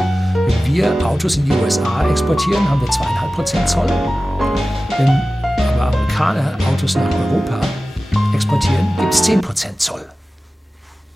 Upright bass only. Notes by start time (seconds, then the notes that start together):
Already playing: F#2
0.48 D#2
0.99 E2
1.50 F#2
2.01 D2
2.51 B1
3.02 F#1
3.53 F1
4.05 F#1
4.55 G#1
4.89 muted upright bass stroke
5.06 A#1
5.58 C#2
6.08 G#2
6.59 F#2
7.10 F2
7.45 muted upright bass stroke
7.62 C3
7.96 muted upright bass stroke
8.12 G#2
8.63 F#2
9.13 F2
9.31 D#2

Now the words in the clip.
Wenn wir Autos in die USA exportieren, haben wir zweieinhalb Prozent Zoll. Wenn aber Amerikaner Autos nach Europa exportieren, gibt es 10 Prozent Zoll